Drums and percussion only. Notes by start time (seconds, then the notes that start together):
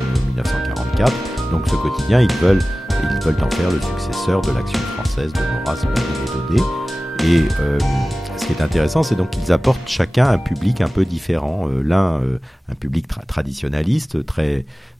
0.15 kick, closed hi-hat
0.45 kick, closed hi-hat
0.76 closed hi-hat
0.94 kick
1.06 snare, closed hi-hat
1.25 closed hi-hat
1.38 closed hi-hat
1.67 kick, closed hi-hat
1.99 closed hi-hat
2.29 snare, closed hi-hat
2.48 kick
2.60 kick, closed hi-hat
2.90 kick, closed hi-hat
3.21 closed hi-hat
3.38 kick
3.51 snare, closed hi-hat
3.70 closed hi-hat
3.82 closed hi-hat
4.13 closed hi-hat
4.44 closed hi-hat
4.74 snare, closed hi-hat
5.05 kick, closed hi-hat
5.35 kick, closed hi-hat
5.66 closed hi-hat
5.83 kick
5.96 snare, closed hi-hat
6.15 closed hi-hat
6.27 closed hi-hat
6.56 kick, closed hi-hat
6.88 closed hi-hat
7.19 snare, closed hi-hat
7.37 kick, closed hi-hat
7.50 kick, closed hi-hat
7.80 kick, closed hi-hat, crash
8.11 closed hi-hat
8.41 snare, closed hi-hat
8.60 closed hi-hat
8.71 kick, closed hi-hat
9.03 closed hi-hat
9.33 kick, closed hi-hat
9.64 snare, closed hi-hat
9.95 closed hi-hat
10.25 kick, closed hi-hat
10.56 closed hi-hat
10.86 snare, closed hi-hat
11.05 closed hi-hat
11.17 closed hi-hat
11.35 kick
11.46 kick, closed hi-hat
11.78 kick, closed hi-hat
12.09 snare, closed hi-hat
12.40 closed hi-hat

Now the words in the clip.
1944. Euh, Donc ce quotidien, ils veulent, ils veulent en faire le successeur de l'action française de Maurras, Bainville et Daudet. Et euh, ce qui est intéressant, c'est donc qu'ils apportent chacun un public un peu différent. Euh, l'un, euh, un public traditionnaliste, très,